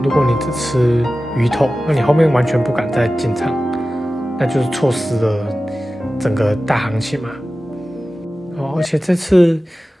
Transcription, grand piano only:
Already playing: F3 G3 C4 E4 A4 D5 A5 D6
0.10 D2 C5 C6
0.34 D#4
0.59 A#3
0.83 D#4
1.04 A#3 A#4 A#5
1.29 G#3
1.51 D#4 G#4 G#5
1.76 A#3
1.96 G#3 F4 F5
2.23 G3
2.44 A#3 D#4 D#5
2.71 G#3
2.93 F2 F4 F5
3.18 D#4
3.40 C4 G4 G5
3.65 D#4
3.92 C4
4.18 G#3
4.43 D#4 F4 F5
4.71 C4
4.94 G2 D#4 D#5
5.22 D#4
5.46 B3 C#4 C#5
5.75 D#4
6.00 C2 C4 C5
6.30 D4
6.57 A#3
6.86 D4
7.14 A#3
7.41 F3
7.69 D4
7.95 A#3
8.22 F3
8.48 D#3
8.76 A#3

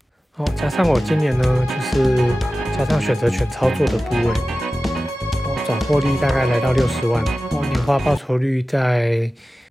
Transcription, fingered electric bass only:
0.47 G#1
0.83 G#1
0.95 G#2
1.32 G#1
1.44 G#1
2.05 C2
2.18 F#1
2.30 G1
2.41 G#1
2.67 G#1
2.91 G#2
3.27 F#2
3.64 F#2
3.87 G#2
4.12 G#1
4.25 D#1
4.36 E1
4.72 E1
4.85 E2
5.21 G#1
5.33 G#1
5.93 B1
6.06 E1
6.17 D#1
6.30 E1
6.66 E1
6.78 E2
7.15 D#2
7.51 D#2
7.75 E2
7.99 G#1
8.10 G1

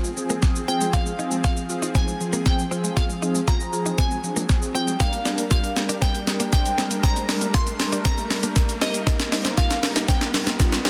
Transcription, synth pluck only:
Already playing: F5
0.68 G5
0.94 F5
1.44 F5
1.96 G#5
2.46 G5
2.97 F5
3.48 A#5
3.98 G#5
4.75 G5
5.00 F5
5.51 F5
6.02 G5
6.53 G5
7.03 A#5
7.54 C6
8.05 A#5
8.82 D#5
9.58 F5
10.08 G5

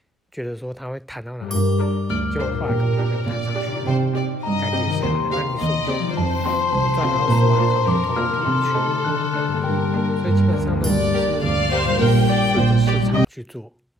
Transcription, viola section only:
1.80 D4 A#4
2.39 D4 A#4
2.99 D4 G4
3.56 D4 G4
4.15 C4 G4
4.73 C4 G4
5.32 C4 G4
5.88 C4 G4
6.46 C4 F4
7.03 C4 F4
7.59 A#3 F4
8.18 A#3 F4
8.75 A3 D#4
9.35 A3 D4
9.94 A#3 D4
10.54 A#3 D4
11.43 D5
11.72 C5
12.00 A#4
12.29 D5
12.58 C5
12.87 D5
13.15 D#5

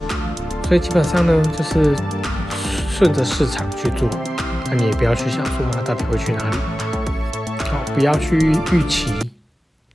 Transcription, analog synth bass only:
0.10 D2
0.37 D1
0.50 D1
0.64 D2
0.91 D1
1.04 D1
1.17 D2
1.44 D1
1.71 G1
1.98 G2
2.11 G2
2.25 G1
2.52 G2
2.65 G2
2.78 G1
3.05 G2
3.18 G2
3.32 G1
3.58 G2
3.85 C2
4.12 C3
4.25 C3
4.39 C2
4.65 C3
4.79 C3
4.92 C2
5.19 C3
5.33 C3
5.46 C2
5.73 C3
6.00 A1
6.26 A2
6.39 A2
6.53 A1
6.80 A2
6.93 A2
7.07 A1
7.33 A2
7.47 A2
7.60 A1
7.87 A2
8.14 D2
8.41 D1
8.54 D1
8.67 D2
8.94 D1
9.07 D1

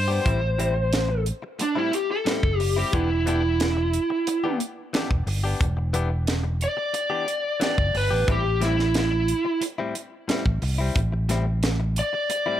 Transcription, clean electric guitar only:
0.08 B3 D4 G4
0.24 A2 G3 C4 E4
0.42 muted clean electric guitar stroke
0.58 A2 G3 C4 E4
0.75 muted clean electric guitar stroke
1.08 muted clean electric guitar stroke
1.42 muted clean electric guitar stroke
1.59 muted clean electric guitar stroke
1.75 A2 G3 C4 E4
1.93 muted clean electric guitar stroke
2.25 A2 G3 C4 E4
2.60 muted clean electric guitar stroke
2.76 G3 C4 E4
2.93 E3 B3 D4 G4
3.10 muted clean electric guitar stroke
3.26 E3 B3 D4 G4
3.43 muted clean electric guitar stroke
3.77 muted clean electric guitar stroke
4.10 muted clean electric guitar stroke
4.27 muted clean electric guitar stroke
4.44 E3 B3 D4 G4
4.60 muted clean electric guitar stroke
4.93 E3 B3 D4 G4
5.10 muted clean electric guitar stroke
5.27 muted clean electric guitar stroke
5.44 B3 D4 G4
5.77 muted clean electric guitar stroke
5.93 E3 B3 D4 G4
6.10 muted clean electric guitar stroke
6.44 muted clean electric guitar stroke
6.77 muted clean electric guitar stroke
6.94 muted clean electric guitar stroke
7.10 E3 B3 D4 G4
7.27 muted clean electric guitar stroke
7.60 E3 B3 D4 G4
7.77 muted clean electric guitar stroke
7.94 muted clean electric guitar stroke
8.11 B3 D4 G4
8.27 A2 G3 C4 E4
8.44 muted clean electric guitar stroke
8.60 A2 G3 C4 E4
8.78 muted clean electric guitar stroke
9.11 muted clean electric guitar stroke
9.45 muted clean electric guitar stroke
9.61 muted clean electric guitar stroke
9.78 A2 G3 C4 E4
9.95 muted clean electric guitar stroke
10.28 A2 G3 C4 E4
10.62 muted clean electric guitar stroke
10.78 G3 C4 E4
11.12 muted clean electric guitar stroke
11.29 A2 G3 C4 E4
11.46 muted clean electric guitar stroke
11.80 muted clean electric guitar stroke
12.13 muted clean electric guitar stroke
12.30 muted clean electric guitar stroke
12.46 A2 G3 C4 E4

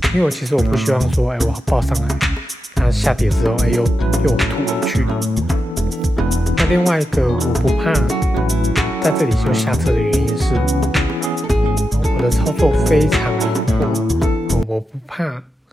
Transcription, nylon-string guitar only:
7.68 G#4
8.10 F#4
8.50 E4
8.78 F#4
9.87 G#4
10.41 F#4
10.96 E4
11.44 A4
11.50 G#4
12.05 A4
12.59 G#4
13.14 F#4
13.41 D4
13.69 E4
14.23 A4

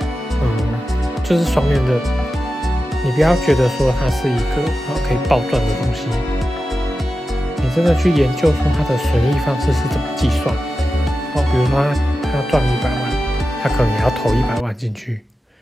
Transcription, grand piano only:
Already playing: B3 D4 F#4
0.01 A3
0.30 B3
0.59 D4
0.88 F#4
1.17 D4
1.46 B3
1.75 A3
2.05 B3
2.34 D4
2.63 F#4
2.92 F#4
3.21 C#4
3.50 A#3
3.79 C#4
4.09 F#4
4.38 A#4
4.67 F#4
4.96 C#4
5.25 A#3
5.54 C#4
5.84 F#4
6.12 A#4
6.42 F#4
6.71 A#3
7.00 F#4
7.29 A#3
7.58 D4
7.87 F#4
8.17 D4
8.46 D4
8.75 A3
9.04 C#4
9.33 D4
9.62 F#4
9.91 D4
10.20 D4
10.50 A3
10.79 C#4
11.07 D4
11.37 F#4
11.66 D4
11.95 D4
12.24 A3
12.53 B3
12.82 D4
13.11 G4
13.40 D4
13.70 D4
13.99 A3
14.28 B3
14.57 D4

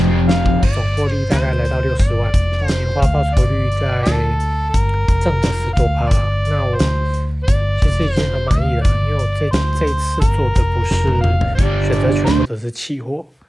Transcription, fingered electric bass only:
Already playing: F1
0.63 G1
1.32 D2
2.00 G1
2.34 F1
3.03 D2
3.37 G1
4.06 D2
4.74 G1
5.09 F1
5.77 D2
6.11 G1
6.80 D2
7.48 G1
7.82 F1
8.51 D2
8.85 G1
9.53 D2
10.22 G1
10.56 F1
10.91 F1
11.59 G1
12.27 D2

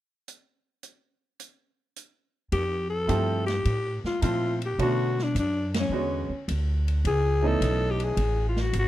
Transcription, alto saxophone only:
2.53 G4
2.90 A4
3.46 G4
4.07 F4
4.23 F4
4.66 G4
4.82 F#4
5.23 D4
5.39 D4
5.80 C#4
7.07 G#4
7.48 A4
7.91 G4
8.04 G#4
8.49 F4
8.62 F#4
8.79 F#4

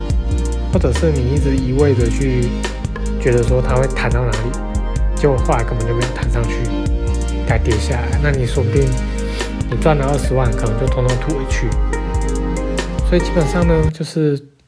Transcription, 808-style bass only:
0.10 A#1
0.31 A#1
0.73 D2
1.37 A#1
1.58 G#1
1.79 G#2
2.00 G#1
2.85 G#1
3.48 F1
3.69 F1
4.11 F1
4.75 F1
4.96 G1
5.38 G1
6.23 G1
6.86 A#1
7.07 A#1
7.50 D2
8.13 A#1
8.34 G#1
8.55 G#2
8.76 G#1
9.61 G#1
10.24 F1
10.45 F1
10.88 F1
11.51 F1
11.72 G1
12.14 G1
12.99 G1
13.62 A#1
13.83 A#1

